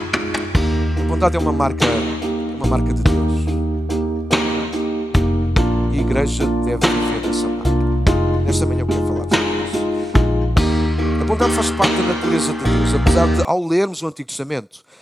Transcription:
Already playing: fingered electric bass F1
0.13 fingered electric bass A#1, felt piano G#3 D#4 F4, floor tom
0.34 floor tom
0.55 fingered electric bass D#2, felt piano A#3 D#4 G4, kick, crash
0.97 felt piano A#3 D#4 G4, closed hi-hat
1.39 felt piano A#3 D#4 G4, closed hi-hat
1.80 felt piano A#3 D#4 G4, snare, closed hi-hat
2.22 felt piano A#3 D#4 G4, closed hi-hat
2.64 fingered electric bass A#1, felt piano A#3 D#4 G4, closed hi-hat
3.05 fingered electric bass D#2, felt piano A#3 D#4 G4, kick, closed hi-hat
3.47 felt piano A#3 D#4 G4, closed hi-hat
3.89 felt piano A#3 D#4 G4, closed hi-hat
4.31 felt piano A#3 D#4 G4, snare, closed hi-hat
4.72 felt piano A#3 D#4 G4, closed hi-hat
5.14 fingered electric bass F1, felt piano A#3 D#4 G4, kick, closed hi-hat
5.56 fingered electric bass A#1, felt piano A#3 D4 F4, kick, closed hi-hat
5.98 felt piano A#3 D4 F4, closed hi-hat
6.40 felt piano A#3 D4 F4, closed hi-hat
6.81 felt piano A#3 D4 F4, snare, closed hi-hat
7.23 felt piano A#3 D4 F4, closed hi-hat
7.65 fingered electric bass C2, felt piano A#3 D4 F4, closed hi-hat
8.06 fingered electric bass F1, felt piano G#3 D#4 F4, kick, closed hi-hat
8.47 felt piano G#3 D#4 F4, closed hi-hat
8.88 felt piano G#3 D#4 F4, closed hi-hat
9.31 felt piano G#3 D#4 F4, snare, closed hi-hat
9.73 felt piano G#3 D#4 F4, closed hi-hat
10.14 fingered electric bass A#1, felt piano G#3 D#4 F4, kick, closed hi-hat
10.56 fingered electric bass D#2, felt piano A#3 D#4 G4, kick, crash
10.98 felt piano A#3 D#4 G4, ride
11.40 felt piano A#3 D#4 G4, ride
11.81 felt piano A#3 D#4 G4, snare, ride
12.23 felt piano A#3 D#4 G4, ride
12.64 fingered electric bass A#1, felt piano A#3 D#4 G4, ride
13.06 fingered electric bass D#2, felt piano A#3 D#4 G4, kick, ride

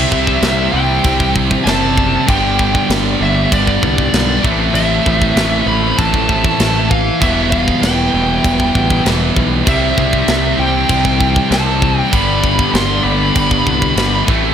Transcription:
Already playing: distorted electric guitar C3 G3 C4, string section E3 C4 G4 E5, overdriven electric guitar E4, lead electric guitar E5
0.12 picked electric bass C2, kick
0.27 kick
0.42 picked electric bass C2, snare, crash
0.71 picked electric bass C2, distorted electric guitar C3 G3 C4, lead electric guitar G5
1.04 picked electric bass C2, kick, crash
1.20 kick
1.36 kick
1.51 kick
1.64 picked electric bass F#1, distorted electric guitar C3 G3 C4, lead electric guitar A5, snare, crash
1.98 kick
2.26 picked electric bass G1, distorted electric guitar G2 D3, string section D3 B3 D5, overdriven electric guitar B3, lead electric guitar G5, kick, crash
2.30 distorted electric guitar G3, overdriven electric guitar D4
2.59 kick
2.75 kick
2.90 picked electric bass G1, snare, crash
3.20 picked electric bass G1, distorted electric guitar G2 D3 G3, lead electric guitar E5
3.52 picked electric bass G1, lead electric guitar D5, kick, crash
3.67 kick
3.83 picked electric bass C2, kick
3.98 kick
4.13 picked electric bass B1, distorted electric guitar G2 D3 G3, snare, crash
4.42 picked electric bass A1, distorted electric guitar A2 E3 A3, string section E3 C4 A4 C5, overdriven electric guitar C4, kick
4.47 overdriven electric guitar E4
4.73 picked electric bass A1, lead electric guitar E5, crash
5.06 picked electric bass A1, kick
5.22 kick
5.36 picked electric bass A1, distorted electric guitar A2 E3 A3, snare, crash
5.66 picked electric bass A1, lead electric guitar B5
5.98 picked electric bass A1, lead electric guitar A5, kick, crash
6.14 kick
6.28 distorted electric guitar A2 E3 A3, kick
6.44 kick
6.60 picked electric bass A1, snare, crash
6.91 lead electric guitar F5, kick
7.20 picked electric bass E1, distorted electric guitar E2 B2 E3, overdriven electric guitar G3 B3, string section B3 G4 B4, lead electric guitar E5, kick, crash
7.24 overdriven electric guitar E4
7.51 lead electric guitar F5, kick
7.68 kick
7.82 picked electric bass E1, lead electric guitar G5, snare, crash
8.12 picked electric bass E1, distorted electric guitar E2 B2 E3
8.44 picked electric bass E1, kick, crash
8.60 kick
8.75 picked electric bass A1, kick
8.90 kick
9.03 picked electric bass E1, distorted electric guitar E2 B2 E3, snare, crash
9.36 picked electric bass B1, kick
9.63 distorted electric guitar C3 G3, string section E3 C4 C5, kick, crash
9.68 picked electric bass C2, distorted electric guitar C4, overdriven electric guitar E4, lead electric guitar E5
9.98 picked electric bass C2, kick
10.13 kick
10.28 picked electric bass C2, snare, crash
10.57 picked electric bass C2, distorted electric guitar C3 G3 C4, lead electric guitar G5
10.89 picked electric bass C2, kick, crash
11.05 kick
11.21 kick
11.36 kick
11.49 picked electric bass C2, distorted electric guitar C3 G3 C4, lead electric guitar A5, snare, crash
11.82 kick
12.00 lead electric guitar G5
12.11 picked electric bass G1, distorted electric guitar G2 D3 G3, string section D3 B3 D5, overdriven electric guitar B3 D4, lead electric guitar B5, kick, crash
12.44 kick
12.59 kick
12.74 picked electric bass G1, lead electric guitar C6, snare, crash
13.03 picked electric bass G1, distorted electric guitar G2 D3 G3, lead electric guitar B5
13.35 picked electric bass G1, kick, crash
13.51 kick
13.67 picked electric bass C2, kick
13.82 kick
13.95 picked electric bass G1, distorted electric guitar G2 D3 G3, snare, crash
14.26 picked electric bass A1, distorted electric guitar A2 E3 A3, string section C4 E4 A4 E5, overdriven electric guitar C4, kick
14.31 overdriven electric guitar E4

